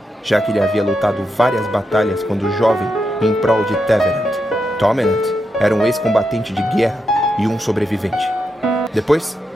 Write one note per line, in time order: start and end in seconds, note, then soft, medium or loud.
0.36 0.61 E5 medium
0.61 0.87 D#5 medium
0.88 1.20 C#5 medium
1.40 1.72 B4 medium
1.92 2.24 A4 medium
2.44 2.69 G#4 medium
2.70 2.95 F#4 medium
2.95 3.20 G#4 medium
3.22 3.47 A4 medium
3.47 3.73 B4 medium
3.74 3.99 C#5 medium
4.00 4.25 D#5 medium
4.25 4.50 C#5 medium
4.51 4.83 B4 medium
5.03 5.35 A4 medium
5.54 5.80 C#5 medium
5.80 6.05 D#5 medium
6.05 6.38 E5 medium
6.57 6.89 F#5 medium
7.08 7.16 G#5 medium
7.16 7.23 A5 medium
7.23 8.09 G#5 medium
8.13 8.44 F#5 medium
8.63 8.87 B3 medium
8.63 8.87 E5 medium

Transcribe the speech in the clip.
já que ele havia lutado várias batalhas quando jovem em prol de Teverant. Tomenant era um ex-combatente de guerra e um sobrevivente. Depois,